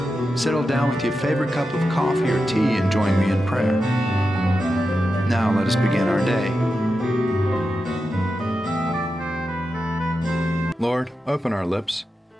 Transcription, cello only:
Already playing: C#3
0.16 B2
0.42 A#2
0.68 B2
0.96 D3
1.21 C3
1.47 D3
1.74 E3
1.99 D3
2.25 C3
2.51 A2
2.77 G2
3.04 F#2
3.30 G2
3.55 A2
3.82 B2
4.08 G2
4.34 F#2
4.60 E2
4.86 F#2
5.13 G2
5.40 A2
5.66 B2
5.92 D3
6.19 C3
6.46 B2
6.74 A2
7.02 B2
7.29 G2
7.57 E2
7.85 D#2
8.13 F#2
8.40 A2
8.68 E2

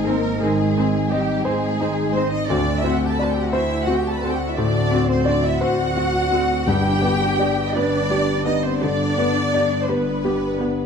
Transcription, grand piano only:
Already playing: G#2 C4 D#4 C5 D#5
0.07 C4
0.42 D#3
0.78 C4
1.12 D#5
1.45 C5
1.80 D#4
2.14 C4
2.50 D2
2.85 C4
3.19 D5
3.53 C5
3.87 F#4
4.23 C4
4.58 A2
4.91 C4
5.25 D5
5.61 C5
5.97 F#4
6.32 C4
6.67 G2
7.02 B3
7.39 D5
7.76 B4
8.11 G4
8.46 B3
8.84 D3
9.18 B3
9.54 D5
9.89 B4
10.25 G4
10.61 B3

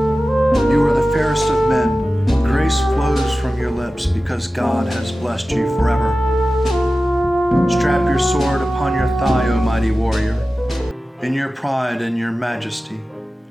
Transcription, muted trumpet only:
Already playing: A4
0.19 A#4
0.28 C5
0.58 A#4
1.19 A4
2.33 G4
5.53 A4
6.71 F4
8.14 F#4
8.45 F#4

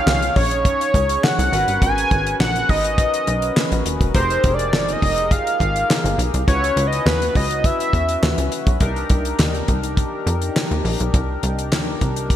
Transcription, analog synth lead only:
0.07 F5
0.36 C#5
1.24 F#5
1.82 G#5
2.40 F#5
2.69 D#5
4.15 C5
4.54 D5
4.93 D#5
5.31 F5
6.48 C#5
6.87 D#5
7.07 B4
7.36 D#5
7.65 E5

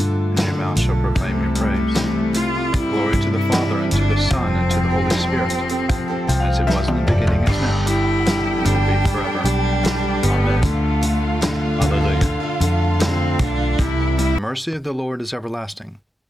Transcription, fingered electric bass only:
Already playing: G2
0.76 B1
1.16 C2
3.13 G2
3.92 G1
4.31 F1
6.28 C2
7.07 F1
7.47 G1
8.65 G1
9.44 B1
10.23 G1
10.63 D2
11.81 D2
12.60 F2
13.39 B1
13.79 C2

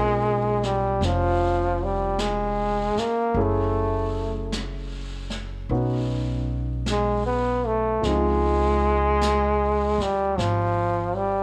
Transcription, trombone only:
Already playing: G#3
0.64 G3
1.05 F3
1.84 G3
2.20 G#3
2.98 A#3
3.42 A3
6.90 G#3
7.26 B3
7.66 A3
8.05 G#3
10.02 G3
10.38 F3
11.15 G3

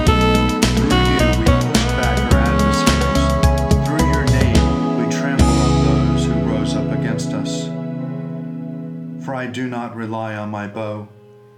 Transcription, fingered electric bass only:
0.07 B1
0.63 B1
0.91 B1
1.19 B1
1.47 B2
1.75 B1
2.03 C2
2.31 C#2
2.87 C#2
3.16 C#2
3.43 C#2
3.71 C#3
4.00 C#2
4.28 C2
4.55 C#2
5.39 C#2

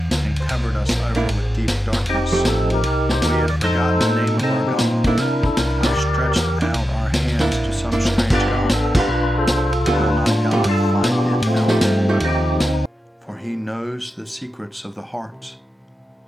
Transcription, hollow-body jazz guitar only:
1.16 A#3 D4 E4
2.32 F3 A3 D#4 G4
5.07 A#3 D4 E4
6.62 A#3 D4 E4
7.40 A#3 D4 E4
7.92 A#3 D4 E4
8.32 G3 B3 F4 A4
8.96 G3 B3 F4 A4
9.87 G3 B3 F4 A4
10.53 G3 B3 F4 A4
11.69 F3 A3 D#4 G4
12.09 F3 A3 D#4 G4

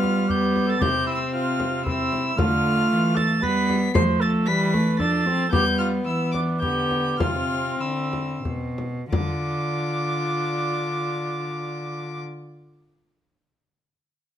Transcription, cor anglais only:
Already playing: F4
0.28 G4
0.67 A4
0.80 G4
1.07 E4
1.33 F4
1.85 E4
2.37 F4
3.16 A4
3.42 B4
3.95 C5
4.21 A4
4.48 B4
5.00 A4
5.52 G4
5.79 F4
6.06 E4
6.34 D4
6.61 G4
7.20 F4
7.80 E4
9.13 D4

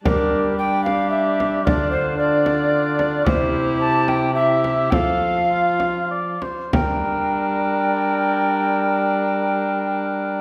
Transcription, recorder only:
0.05 A#4
0.58 G5
0.84 F5
1.10 E5
1.65 D5
1.91 C5
2.18 D5
3.26 C5
3.80 A5
4.09 G5
4.34 E5
4.90 F5 G5
6.73 G5

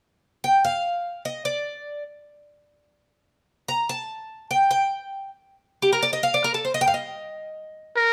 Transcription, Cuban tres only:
0.44 G5
0.65 F5
1.25 D#5
1.45 D5
3.68 A#5
3.89 A5
4.51 G5
4.71 G5
5.82 G4
5.93 A#4
6.03 D5
6.13 D#5
6.23 F5
6.34 D5
6.44 A#4
6.54 A4
6.65 C5
6.74 D#5
6.81 G5
6.87 F5
6.94 D#5

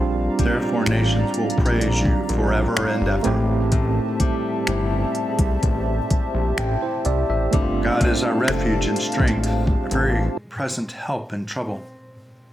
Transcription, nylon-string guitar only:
0.39 G3
0.87 G3 D4 F4
2.77 F4
3.25 A2
3.72 A2
4.20 G3
4.68 G3 C4 E4
6.58 E4
7.53 G3
8.01 C4
8.48 C4 F4 A4

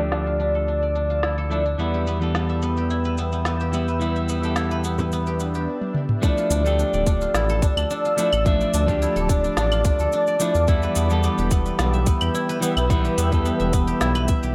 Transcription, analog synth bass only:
Already playing: D2
1.78 E2
6.50 D2
6.94 D1
7.34 A1
7.77 D2
8.33 A1
8.74 D2
9.16 D1
9.57 A1
9.99 D2
10.55 E2
10.96 E2
11.38 E1
11.79 B1
12.22 E2
12.77 B1
13.18 E2
13.60 E1
14.01 B1
14.44 B1

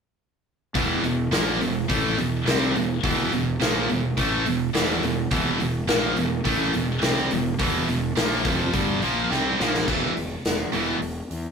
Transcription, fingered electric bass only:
0.75 E1
1.04 E1
1.33 A#1
1.61 E1
1.90 A1
2.18 E1
2.47 C2
2.75 E1
3.04 E1
3.32 E1
3.60 A#1
3.89 E1
4.17 A1
4.45 E1
4.74 E1
5.02 E1
5.31 E1
5.61 E1
5.89 A#1
6.18 E1
6.46 A1
6.74 E1
7.03 C2
7.31 E1
7.60 E1
7.87 E1
8.16 A#1
8.45 F1
8.74 G1
9.03 A#1
9.30 C2
9.59 A#1
9.88 E1
10.16 E1
10.45 E1
10.73 E1
11.02 E1
11.31 E2

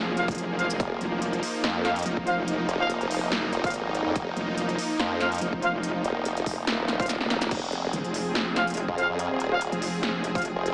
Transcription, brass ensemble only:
0.17 F4 C5 F5
0.59 F4 C5 F5
1.85 F4 C5 F5
2.27 F4 C5 F5
2.80 F4 C5 F5
3.64 F4 C5 F5
5.20 F4 C5 F5
5.62 F4 C5 F5
7.00 F4 C5 F5
8.56 F4 C5 F5
8.98 F4 C5 F5
9.51 F4 C5 F5
10.35 F4 C5 F5

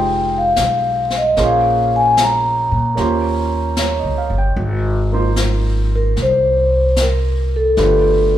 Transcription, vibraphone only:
Already playing: G5
0.38 F5
1.17 D#5
1.44 F5
1.96 G#5
5.95 A#4
6.22 C5
7.02 A#4
7.56 A4

